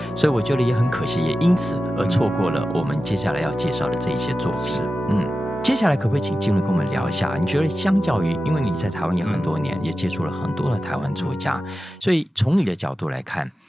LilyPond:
<<
  \new Staff \with { instrumentName = "Cornet" } { \time 3/4 \key fis \phrygian \tempo 4 = 61 cis''2~ cis''8 r8 | b'2. | b'2 b'4 | b'4 b'4 ais'8 r8 | }
  \new Staff \with { instrumentName = "French horn section" } { \time 3/4 \key fis \phrygian fis'2. | fis'2. | g'2 g'4 | fis'4 fis'4 fis'8 r8 | }
  \new Staff \with { instrumentName = "Trombone section" } { \time 3/4 \key fis \phrygian e'2. | d'2. | d'2 e'4 | b4 b4 cis'8 r8 | }
  \new Staff \with { instrumentName = "Trombone" } { \clef bass \time 3/4 \key fis \phrygian fis4. cis'4. | b4. a8 a4 | g4. fis8 e8 r8 | d4 cis4. r8 | }
  \new Staff \with { instrumentName = "Tuba" } { \clef bass \time 3/4 \key fis \phrygian bes,,2. | b,,2. | g,4 fis,4 e,4 | fis,2 fis,8 r8 | }
>>